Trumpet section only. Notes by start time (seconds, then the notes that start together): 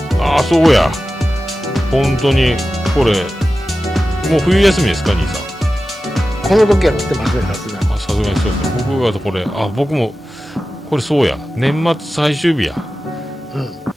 0.10 B4
0.93 D5
1.76 D5
2.31 C#5
3.14 B4
3.41 G4
3.69 F#4
4.24 C#5
4.52 C#5
5.06 B4
5.34 C#5
5.62 D5
6.17 B4
6.45 A4